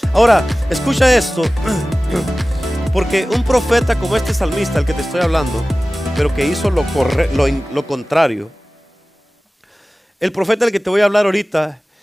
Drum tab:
HH |xxoxxxoxxxoxoxox|xxoxoxoxxxoxxxox|xxoxxxoxxxoxoxox|xxoxoxoxxxoxxx--|
CP |----x-------x---|----x-------x---|----x-------x---|----x-------x---|
SD |-----r-------r--|-----r---------r|-----r-------r--|-----r----------|
BD |o---o---o---o---|o---o---o---o---|o---o---o---o---|o---o---o---o-o-|

HH |----------------|
CP |----------------|
SD |----------------|
BD |----------------|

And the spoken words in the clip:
Ahora, escucha esto, porque un profeta como este salmista, al que te estoy hablando, pero que hizo lo, lo, contrario. El profeta del que te voy a hablar ahorita